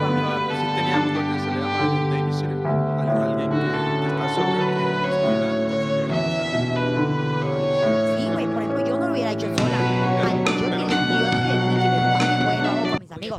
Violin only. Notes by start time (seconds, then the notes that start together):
Already playing: B4
0.50 A4
1.15 G4
1.59 G4
3.52 F#4
3.74 A4
4.10 B4
4.17 A4
4.61 B4
5.04 C#5
5.68 C#5
6.12 E5
6.76 B4
7.42 C#5
9.60 B4
10.04 C#5
10.47 D5
10.91 F#5
11.77 F#5
12.64 E5
12.85 D5